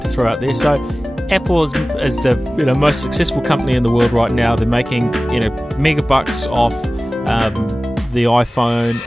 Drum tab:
HH |xxxxxxxxxxxxxxxx|xxxxxxxxxxxxxxxx|xxxxxxxxxxxxxxxx|xxxxxxxx--------|
CP |----x-------x---|----x-------x---|----x-------x---|----x-----------|
SD |----o-------o---|----o-------o---|----o-------o---|----o---o-------|
BD |o-----o-o-o-----|o--o--o---o-----|o-----o-o-o-----|o--o----o-------|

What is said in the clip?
to throw out there. So, Apple is, is the you know most successful company in the world right now. They're making you know mega bucks off um, the iPhone